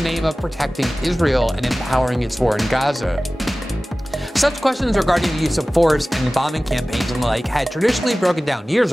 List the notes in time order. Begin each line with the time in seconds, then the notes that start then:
Already playing: B3 C#4 F#4 G#4
0.09 cross-stick, closed hi-hat
0.16 G#1, closed hi-hat
0.31 closed hi-hat
0.38 kick
0.53 closed hi-hat
0.60 E1, cross-stick, closed hi-hat
0.75 closed hi-hat
0.83 kick, snare
0.97 E1, closed hi-hat
1.05 E1, closed hi-hat
1.19 E2, closed hi-hat
1.27 F#1 A3 E4, kick
1.41 high bongo
1.49 closed hi-hat
1.63 E1, snare, closed hi-hat
1.71 kick, snare
1.85 closed hi-hat
1.93 A1, closed hi-hat
2.08 closed hi-hat
2.15 kick
2.30 closed hi-hat
2.37 F#1, closed hi-hat
2.52 closed hi-hat
2.59 kick, snare
2.74 cross-stick
2.81 closed hi-hat
2.96 cross-stick, closed hi-hat
3.03 F#1, kick
3.18 high bongo
3.25 closed hi-hat
3.40 E1, snare, closed hi-hat
3.47 kick, snare
3.62 cross-stick, closed hi-hat
3.69 A1, closed hi-hat
3.84 closed hi-hat
3.91 kick
4.06 closed hi-hat
4.13 F#1, cross-stick, closed hi-hat, high bongo
4.28 closed hi-hat
4.35 kick, snare
4.50 closed hi-hat
4.58 B3 F#4, closed hi-hat
4.72 closed hi-hat
4.80 E1, kick
4.94 high bongo
5.02 closed hi-hat
5.16 C#2, snare, closed hi-hat
5.24 kick, snare
5.38 closed hi-hat
5.46 G#1, closed hi-hat
5.61 closed hi-hat
5.68 kick
5.83 closed hi-hat
5.90 E1, closed hi-hat
6.05 closed hi-hat
6.12 kick, snare
6.27 cross-stick
6.34 closed hi-hat
6.49 cross-stick, closed hi-hat
6.56 E1, kick
6.71 closed hi-hat, high bongo
6.78 closed hi-hat
6.93 C#2, snare, closed hi-hat
7.00 kick, snare
7.15 cross-stick, closed hi-hat
7.22 G#1, closed hi-hat
7.37 closed hi-hat
7.44 kick
7.59 closed hi-hat
7.66 cross-stick, closed hi-hat, high bongo
7.81 closed hi-hat
7.88 B1, snare
8.03 closed hi-hat, high bongo
8.11 snare, closed hi-hat
8.25 snare, closed hi-hat
8.33 F#2 A3 C#4 E4 G#4, cabasa
8.55 cabasa
8.69 cabasa
8.77 cabasa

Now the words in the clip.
name of protecting Israel and empowering its war in Gaza? Such questions regarding the use of force and bombing campaigns and the like had traditionally broken down years